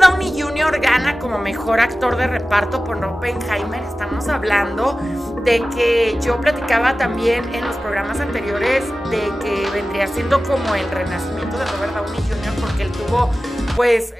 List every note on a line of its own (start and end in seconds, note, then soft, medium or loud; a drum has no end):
0.08 2.08 D#2 medium
0.08 0.44 D4 loud
0.08 0.44 D#4 medium
0.08 0.44 F4 medium
0.08 0.44 G4 medium
0.08 0.44 A#4 loud
0.08 2.08 D5 medium
0.08 2.08 F5 medium
0.08 2.08 G5 medium
0.22 cross-stick medium
0.22 high conga medium
0.47 2.07 D4 loud
0.47 2.07 D#4 medium
0.47 2.07 F4 medium
0.47 2.07 G4 medium
0.47 2.07 A#4 loud
0.58 clap loud
0.73 high bongo soft
0.98 high conga medium
0.98 low conga medium
1.24 high conga medium
1.34 cross-stick medium
1.49 high conga medium
1.59 clap loud
2.09 4.09 E2 medium
2.09 2.46 D#4 medium
2.09 2.46 E4 medium
2.09 2.46 F#4 medium
2.09 2.46 G#4 medium
2.09 2.46 B4 loud
2.09 4.09 F#5 medium
2.09 4.09 G#5 medium
2.09 4.09 D#6 medium
2.09 4.09 E6 medium
2.24 cross-stick medium
2.24 high conga medium
2.49 4.08 D#4 medium
2.49 4.09 E4 medium
2.49 4.09 F#4 medium
2.49 4.09 G#4 medium
2.49 4.09 B4 loud
2.49 high bongo soft
2.60 clap loud
2.75 high bongo soft
3.00 high conga medium
3.00 low conga medium
3.36 cross-stick medium
3.36 high conga medium
3.60 clap loud
4.11 6.11 C#2 medium
4.11 4.47 C#4 medium
4.11 4.17 C#4 medium
4.11 8.11 C#4 medium
4.11 4.47 D#4 medium
4.11 4.47 F4 medium
4.11 4.48 G#4 medium
4.11 4.48 C5 loud
4.11 10.12 F5 medium
4.11 8.11 C6 medium
4.11 8.11 D#6 medium
4.11 tambourine medium
4.25 4.28 F4 medium
4.25 cross-stick medium
4.25 tambourine soft
4.25 high conga medium
4.37 4.42 C#5 medium
4.50 6.10 C#4 medium
4.50 4.53 C#4 medium
4.50 6.10 D#4 medium
4.50 6.10 F4 medium
4.50 6.11 G#4 medium
4.50 6.11 C5 loud
4.50 tambourine medium
4.61 4.65 C#5 medium
4.61 clap loud
4.61 tambourine medium
4.76 4.79 G#4 medium
4.76 tambourine soft
4.76 high bongo medium
4.87 4.92 C#4 loud
5.01 5.07 C#4 loud
5.01 tambourine medium
5.01 high conga medium
5.01 low conga medium
5.12 5.18 C#4 medium
5.12 tambourine medium
5.26 5.31 G#4 medium
5.26 tambourine soft
5.26 high conga medium
5.37 5.43 G#3 medium
5.37 cross-stick medium
5.52 5.54 G#4 medium
5.52 tambourine medium
5.52 high conga medium
5.62 5.68 C#4 medium
5.62 clap loud
5.62 tambourine medium
5.77 5.79 F4 medium
5.77 tambourine soft
5.88 5.93 C#5 medium
6.02 6.05 C#4 medium
6.02 tambourine medium
6.13 8.13 C#2 medium
6.13 6.49 C#4 medium
6.13 6.49 D#4 medium
6.13 6.49 F4 medium
6.13 6.49 G#4 medium
6.13 6.49 C5 loud
6.13 6.16 C#5 medium
6.13 tambourine medium
6.27 6.30 G#4 medium
6.27 cross-stick medium
6.27 tambourine soft
6.27 high conga medium
6.38 6.44 C#4 loud
6.52 8.12 C#4 medium
6.52 6.59 C#4 loud
6.52 8.12 D#4 medium
6.52 8.12 F4 medium
6.52 8.12 G#4 medium
6.52 8.12 C5 loud
6.52 tambourine medium
6.52 high bongo soft
6.63 6.69 C#4 medium
6.63 clap loud
6.63 tambourine medium
6.77 6.82 G#4 medium
6.77 tambourine soft
6.77 high bongo soft
6.89 6.94 G#3 medium
7.03 7.06 G#4 medium
7.03 tambourine medium
7.03 high conga medium
7.03 low conga medium
7.14 7.19 C#4 medium
7.14 tambourine medium
7.28 7.31 F4 medium
7.28 tambourine soft
7.39 7.44 C#5 medium
7.39 cross-stick medium
7.39 high conga medium
7.53 7.56 C#4 medium
7.53 tambourine medium
7.64 7.68 C#5 medium
7.64 clap loud
7.64 tambourine medium
7.79 7.81 G#4 medium
7.79 tambourine soft
7.90 7.95 C#4 loud
8.04 8.10 C#4 loud
8.04 tambourine medium
8.14 10.14 D#2 medium
8.14 8.20 C4 medium
8.14 8.51 D4 medium
8.14 8.51 D#4 medium
8.14 8.51 F4 medium
8.14 8.51 G4 medium
8.14 8.51 A#4 loud
8.14 10.14 G5 medium
8.14 10.14 D6 medium
8.14 10.14 D#6 medium
8.14 tambourine medium
8.29 8.33 G4 medium
8.29 cross-stick medium
8.29 tambourine soft
8.29 high conga medium
8.40 8.45 G3 medium
8.54 10.13 D4 medium
8.54 10.14 D#4 medium
8.54 10.14 F4 medium
8.54 8.57 G4 medium
8.54 10.14 G4 medium
8.54 10.14 A#4 loud
8.54 tambourine medium
8.65 8.70 C4 medium
8.65 clap loud
8.65 tambourine medium
8.79 8.82 F4 medium
8.79 tambourine soft
8.79 high bongo medium
8.90 8.96 C5 medium
9.05 9.07 C4 medium
9.05 tambourine medium
9.05 high conga medium
9.05 low conga medium
9.15 9.19 C5 medium
9.15 tambourine medium
9.29 9.32 G4 medium
9.29 tambourine soft
9.29 high conga medium
9.41 9.46 C4 loud
9.41 cross-stick medium
9.55 9.61 C4 loud
9.55 tambourine medium
9.55 high conga medium
9.65 9.71 C4 medium
9.65 clap loud
9.65 tambourine medium
9.80 9.84 G4 medium
9.80 tambourine soft
9.91 9.96 G3 medium
10.05 10.08 G4 medium
10.05 tambourine medium
10.16 12.16 E2 medium
10.16 10.22 C#4 medium
10.16 10.52 D#4 loud
10.16 10.52 E4 medium
10.16 10.53 F#4 medium
10.16 10.53 G#4 medium
10.16 10.53 B4 loud
10.16 12.16 F#5 medium
10.16 12.16 G#5 medium
10.16 12.16 D#6 medium
10.16 12.16 E6 medium
10.16 tambourine medium
10.30 10.33 E4 medium
10.30 cross-stick medium
10.30 tambourine soft
10.30 high conga medium
10.42 10.47 C#5 medium
10.55 10.58 C#4 medium
10.55 11.79 D#4 loud
10.55 11.79 E4 medium
10.55 11.79 F#4 medium
10.55 11.79 G#4 medium
10.55 11.79 B4 loud
10.55 tambourine medium
10.55 high bongo soft
10.66 10.70 C#5 medium
10.66 clap loud
10.66 tambourine medium
10.81 10.84 G#4 medium
10.81 clap soft
10.81 tambourine soft
10.81 high bongo medium
10.92 10.97 C#4 loud
11.06 11.12 C#4 loud
11.06 tambourine medium
11.06 high conga medium
11.06 low conga medium
11.17 11.23 C#4 medium
11.17 tambourine medium
11.31 11.36 G#4 medium
11.31 tambourine soft
11.31 high conga medium
11.42 11.48 G#3 medium
11.42 cross-stick medium
11.42 high conga medium
11.56 11.59 G#4 medium
11.56 tambourine medium
11.67 11.73 C#4 medium
11.67 clap loud
11.67 tambourine medium
11.82 12.15 D#4 medium
11.82 12.15 E4 medium
11.82 11.84 E4 medium
11.82 12.15 F#4 medium
11.82 12.16 G#4 medium
11.82 12.16 B4 medium
11.82 tambourine soft
11.93 11.98 C#5 medium
12.07 12.10 C#4 medium
12.07 tambourine medium
12.18 12.28 C#2 loud
12.18 12.54 C#4 loud
12.18 12.23 C#4 medium
12.18 13.78 C#4 medium
12.18 12.54 D#4 medium
12.18 12.54 F4 medium
12.18 12.54 G#4 medium
12.18 12.54 C5 loud
12.18 13.78 F5 medium
12.18 13.78 C6 medium
12.18 13.78 D#6 medium
12.18 kick loud
12.18 crash loud
12.18 tambourine medium
12.18 impact medium
12.32 12.36 G#4 medium
12.32 cross-stick medium
12.32 snare soft
12.32 closed hi-hat medium
12.32 tambourine soft
12.32 high conga medium
12.43 12.49 G#3 medium
12.43 open hi-hat loud
12.43 tambourine medium
12.57 12.65 C#2 medium
12.57 13.78 C#4 loud
12.57 13.78 D#4 medium
12.57 13.78 F4 medium
12.57 12.60 G#4 medium
12.57 13.78 G#4 medium
12.57 13.78 C5 loud
12.57 snare soft
12.57 closed hi-hat medium
12.57 tambourine medium
12.68 12.74 C#4 medium
12.68 kick loud
12.68 snare loud
12.68 clap loud
12.68 tambourine medium
12.83 12.90 F2 medium
12.83 12.85 F4 medium
12.83 tambourine soft
12.94 12.99 C#5 medium
12.94 open hi-hat loud
12.94 tambourine medium
12.94 high bongo medium
13.08 13.15 F2 medium
13.08 13.11 C#4 medium
13.08 closed hi-hat medium
13.08 tambourine medium
13.08 high conga medium
13.08 low conga loud
13.19 13.22 C#5 medium
13.19 kick loud
13.19 tambourine medium
13.19 tambourine loud
13.33 13.36 G#4 medium
13.33 snare soft
13.33 closed hi-hat soft
13.33 tambourine soft
13.33 high conga medium
13.44 13.49 C#4 loud
13.44 cross-stick medium
13.44 open hi-hat loud
13.44 tambourine medium
13.58 13.66 G#1 medium
13.58 13.64 C#4 loud
13.58 closed hi-hat medium
13.58 tambourine medium
13.58 high conga medium
13.69 13.75 C#4 medium
13.69 kick loud
13.69 snare loud
13.69 clap loud
13.69 open hi-hat medium
13.69 tambourine medium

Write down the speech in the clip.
Downey Jr. gana como mejor actor de reparto por Oppenheimer. Estamos hablando de que yo platicaba también en los programas anteriores de que vendría siendo como el renacimiento de Robert Downey Jr. porque él tuvo pues